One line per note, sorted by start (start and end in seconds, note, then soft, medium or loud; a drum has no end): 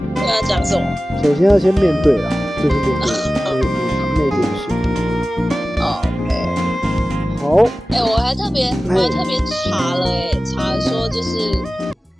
0.00 0.28 D2 medium
0.00 0.24 F3 medium
0.00 0.24 G3 medium
0.00 0.24 C4 medium
0.00 0.24 D4 medium
0.00 0.24 G4 medium
0.00 1.73 C5 medium
0.00 1.73 F5 medium
0.00 1.74 G5 medium
0.00 5.99 D6 medium
0.04 muted clean electric guitar stroke soft
0.16 0.33 F3 soft
0.16 0.33 C4 medium
0.16 0.33 D4 soft
0.16 0.34 G4 medium
0.16 0.57 C5 medium
0.16 snare loud
0.16 closed hi-hat medium
0.29 muted fretless electric bass stroke soft
0.42 0.67 F1 medium
0.42 0.57 F3 medium
0.42 0.52 F3 medium
0.42 0.52 G3 medium
0.42 0.57 C4 medium
0.42 0.52 C4 medium
0.42 0.57 D4 medium
0.42 0.53 D4 medium
0.42 0.57 G4 medium
0.42 0.53 A#4 medium
0.42 closed hi-hat medium
0.55 0.90 F3 medium
0.55 0.91 G3 medium
0.55 0.91 C4 medium
0.55 0.91 D4 medium
0.55 0.91 G4 medium
0.55 1.49 F5 medium
0.55 muted clean electric guitar stroke soft
0.55 kick medium
0.69 0.94 F1 medium
0.69 0.84 F3 medium
0.69 0.84 C4 medium
0.69 0.84 D4 medium
0.69 0.83 G4 medium
0.69 closed hi-hat medium
0.84 muted clean electric guitar stroke soft
0.97 muted clean electric guitar stroke soft
0.97 closed hi-hat medium
1.10 1.22 F1 medium
1.10 1.62 F3 medium
1.10 1.62 G3 medium
1.10 1.62 C4 medium
1.10 1.62 D4 medium
1.10 1.62 A#4 medium
1.23 1.37 F3 soft
1.23 1.37 C4 medium
1.23 1.37 D4 medium
1.23 1.37 G4 medium
1.23 snare loud
1.23 closed hi-hat medium
1.38 muted fretless electric bass stroke soft
1.38 muted clean electric guitar stroke soft
1.49 1.63 D2 medium
1.49 muted clean electric guitar stroke soft
1.49 kick medium
1.49 open hi-hat medium
1.64 1.76 C4 soft
1.64 1.76 D4 soft
1.64 1.77 G4 medium
1.75 2.01 D#2 medium
1.75 1.91 A#3 medium
1.75 1.91 D4 medium
1.75 1.90 G4 medium
1.75 8.13 A#4 medium
1.75 2.18 D#5 loud
1.75 3.61 G5 medium
1.75 kick loud
1.75 closed hi-hat medium
1.90 2.16 F3 medium
1.90 2.16 A#3 medium
1.90 2.16 D4 medium
1.90 2.16 D#4 medium
1.90 2.17 G4 medium
1.90 muted clean electric guitar stroke soft
2.04 muted clean electric guitar stroke soft
2.04 kick medium
2.04 closed hi-hat soft
2.16 2.42 A#1 medium
2.16 2.69 D5 medium
2.16 muted clean electric guitar stroke soft
2.29 2.47 F3 medium
2.29 2.46 A#3 medium
2.29 2.48 A#3 medium
2.29 2.47 D4 medium
2.29 2.48 D4 medium
2.29 2.48 D#4 medium
2.29 2.47 G4 medium
2.29 2.48 A#4 medium
2.29 snare loud
2.29 closed hi-hat medium
2.46 snare soft
2.56 2.82 D2 medium
2.56 3.25 F3 medium
2.56 2.71 A#3 medium
2.56 3.26 A#3 medium
2.56 2.70 D4 medium
2.56 3.26 D4 medium
2.56 3.26 D#4 medium
2.56 2.70 G4 medium
2.56 3.26 G4 medium
2.56 closed hi-hat medium
2.69 3.10 C5 medium
2.69 muted clean electric guitar stroke soft
2.69 kick medium
2.69 snare soft
2.83 3.08 D2 medium
2.83 2.97 A#3 medium
2.83 2.97 D4 medium
2.83 2.97 G4 medium
2.83 closed hi-hat medium
2.98 muted clean electric guitar stroke soft
3.08 3.63 D#5 loud
3.08 muted clean electric guitar stroke soft
3.08 closed hi-hat soft
3.25 3.36 D2 medium
3.35 3.50 A#3 medium
3.35 3.50 D4 soft
3.35 3.49 G4 medium
3.35 snare loud
3.35 closed hi-hat medium
3.50 muted clean electric guitar stroke soft
3.50 muted fretless electric bass stroke soft
3.62 3.76 C2 medium
3.62 4.06 F3 medium
3.62 4.06 A#3 medium
3.62 4.07 D4 medium
3.62 4.07 D#4 medium
3.62 4.07 G4 medium
3.62 4.30 C5 loud
3.62 6.01 F5 medium
3.62 muted clean electric guitar stroke soft
3.62 kick medium
3.62 open hi-hat medium
3.75 3.88 A#3 soft
3.75 3.88 D4 soft
3.75 3.88 F4 soft
3.88 4.16 C2 medium
3.88 4.03 D#3 medium
3.88 4.03 A#3 medium
3.88 4.03 D4 medium
3.88 4.02 F4 medium
3.88 closed hi-hat medium
4.03 muted clean electric guitar stroke soft
4.16 4.51 F3 medium
4.16 4.51 A#3 medium
4.16 4.51 D4 medium
4.16 4.52 D#4 medium
4.16 4.52 G4 medium
4.16 muted clean electric guitar stroke soft
4.16 kick medium
4.16 closed hi-hat medium
4.30 4.56 G2 medium
4.30 4.71 G#4 medium
4.30 muted clean electric guitar stroke soft
4.42 4.59 D#3 medium
4.42 4.60 A#3 medium
4.42 4.60 D4 medium
4.42 4.60 F4 medium
4.42 snare loud
4.42 closed hi-hat medium
4.58 muted fretless electric bass stroke soft
4.69 4.95 A#1 medium
4.69 4.84 D#3 medium
4.69 4.79 F3 medium
4.69 4.79 A#3 medium
4.69 4.83 A#3 medium
4.69 4.79 D4 medium
4.69 4.82 D4 medium
4.69 4.79 D#4 medium
4.69 4.82 F4 medium
4.69 4.79 G4 medium
4.69 5.50 A#4 loud
4.69 closed hi-hat medium
4.83 5.17 F3 medium
4.83 5.17 A#3 medium
4.83 5.18 D4 medium
4.83 5.18 D#4 medium
4.83 5.18 G4 medium
4.83 muted clean electric guitar stroke soft
4.83 kick medium
4.95 5.22 A#1 medium
4.95 5.10 D#3 medium
4.95 5.09 A#3 medium
4.95 5.09 D4 medium
4.95 5.08 F4 medium
4.95 closed hi-hat medium
5.10 muted clean electric guitar stroke soft
5.22 muted clean electric guitar stroke soft
5.22 closed hi-hat medium
5.37 5.50 A#1 medium
5.37 5.88 F3 medium
5.37 5.88 A#3 medium
5.37 5.88 D4 medium
5.37 5.89 D#4 medium
5.37 5.88 F4 medium
5.49 5.64 D#3 soft
5.49 5.64 A#3 medium
5.49 5.63 D4 medium
5.49 5.63 F4 medium
5.49 5.75 D5 medium
5.49 snare loud
5.49 closed hi-hat medium
5.64 muted clean electric guitar stroke soft
5.64 muted fretless electric bass stroke soft
5.76 5.90 A1 medium
5.76 5.89 D5 medium
5.76 muted clean electric guitar stroke soft
5.76 kick medium
5.76 open hi-hat medium
5.89 6.02 A#3 soft
5.89 6.03 D4 soft
5.89 6.02 F4 soft
6.02 6.29 A#1 loud
6.02 6.17 D#3 medium
6.02 6.17 G#3 medium
6.02 6.16 C4 medium
6.02 6.16 F4 medium
6.02 7.59 C5 medium
6.02 8.15 G#5 medium
6.02 8.15 C6 medium
6.02 kick loud
6.02 closed hi-hat medium
6.18 6.43 F3 medium
6.18 6.43 A#3 medium
6.18 6.44 C4 medium
6.18 6.44 D#4 medium
6.18 6.44 G#4 medium
6.30 muted clean electric guitar stroke soft
6.30 kick medium
6.30 closed hi-hat soft
6.43 6.69 F2 medium
6.43 muted clean electric guitar stroke soft
6.56 6.74 D#3 soft
6.56 6.74 F3 medium
6.56 6.74 G#3 medium
6.56 6.74 A#3 medium
6.56 6.75 C4 medium
6.56 6.74 C4 medium
6.56 6.75 D#4 medium
6.56 6.74 F4 medium
6.56 6.75 A#4 medium
6.56 snare loud
6.56 closed hi-hat medium
6.72 muted fretless electric bass stroke soft
6.82 7.08 G#1 medium
6.82 6.98 D#3 medium
6.82 7.52 F3 medium
6.82 6.98 G#3 medium
6.82 7.52 A#3 medium
6.82 7.52 C4 medium
6.82 6.97 C4 medium
6.82 7.53 D#4 medium
6.82 6.97 F4 medium
6.82 7.53 A#4 loud
6.82 open hi-hat medium
6.98 muted clean electric guitar stroke soft
6.98 kick medium
7.10 7.35 G#1 medium
7.10 7.25 D#3 medium
7.10 7.24 G#3 medium
7.10 7.24 C4 loud
7.10 7.23 F4 medium
7.10 closed hi-hat medium
7.24 muted clean electric guitar stroke soft
7.37 muted clean electric guitar stroke soft
7.37 snare soft
7.37 closed hi-hat medium
7.52 7.63 G#1 medium
7.64 7.78 D#3 medium
7.64 7.77 G#3 medium
7.64 7.76 C4 medium
7.64 7.76 F4 medium
7.64 snare medium
7.77 muted clean electric guitar stroke soft
7.77 muted fretless electric bass stroke soft
7.90 8.03 A#1 medium
7.90 muted clean electric guitar stroke soft
7.90 snare medium
8.04 8.18 G#3 soft
8.04 8.17 C4 soft
8.04 8.17 F4 medium
8.04 snare medium
8.17 8.67 C2 medium
8.17 kick medium
8.17 closed hi-hat medium
8.32 closed hi-hat soft
8.43 8.87 F3 medium
8.43 8.87 A#3 medium
8.43 8.87 D4 medium
8.43 8.88 D#4 medium
8.43 8.88 G4 medium
8.43 closed hi-hat soft
8.71 8.84 C2 medium
8.71 snare medium
8.71 closed hi-hat medium
8.84 8.96 C2 medium
8.84 closed hi-hat soft
8.95 9.22 D#2 medium
8.95 9.46 C5 medium
8.95 closed hi-hat medium
9.12 9.20 F3 medium
9.12 9.20 A#3 medium
9.12 9.20 D4 medium
9.12 9.20 D#4 medium
9.12 9.20 G4 medium
9.24 9.50 F3 medium
9.24 9.50 A#3 medium
9.24 9.50 D4 medium
9.24 9.50 D#4 medium
9.24 9.50 G4 medium
9.24 closed hi-hat medium
9.39 kick medium
9.39 closed hi-hat soft
9.51 9.80 D#5 medium
9.51 closed hi-hat medium
9.65 9.77 G2 medium
9.65 10.24 F3 medium
9.65 10.24 A#3 medium
9.65 10.24 D4 medium
9.65 10.25 D#4 medium
9.65 10.25 F4 medium
9.79 10.03 C3 medium
9.79 10.04 C5 medium
9.79 snare medium
9.79 closed hi-hat medium
10.05 10.18 A#1 medium
10.05 10.54 A#4 medium
10.05 closed hi-hat medium
10.20 muted fretless electric bass stroke soft
10.33 10.82 C2 medium
10.33 kick loud
10.33 closed hi-hat medium
10.58 11.01 F3 medium
10.58 11.01 A#3 medium
10.58 11.02 C4 medium
10.58 11.02 D#4 medium
10.58 11.02 F4 medium
10.58 11.13 D#5 medium
10.58 closed hi-hat medium
10.85 10.98 C3 medium
10.85 snare loud
10.85 closed hi-hat medium
10.99 11.11 A#1 medium
11.11 11.37 F2 medium
11.11 11.66 C5 medium
11.11 closed hi-hat medium
11.25 11.33 F3 medium
11.25 11.34 A#3 medium
11.25 11.34 D4 medium
11.25 11.34 D#4 medium
11.25 11.34 F4 medium
11.25 closed hi-hat soft
11.38 11.64 F3 medium
11.38 11.64 A#3 medium
11.38 11.64 D4 medium
11.38 11.64 D#4 medium
11.38 11.65 G4 medium
11.38 closed hi-hat medium
11.53 kick medium
11.64 11.93 D#5 medium
11.64 closed hi-hat soft
11.79 11.93 F3 medium
11.79 11.93 A#3 medium
11.79 11.93 D4 medium
11.79 11.93 D#4 medium
11.79 11.93 G4 medium
11.79 snare soft
11.79 closed hi-hat soft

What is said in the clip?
要讲什么？首先要先面对啦， 就是面对那那那件事。哦，OK。好，哎、我还特别，我哎还特别查了、哎，查说就是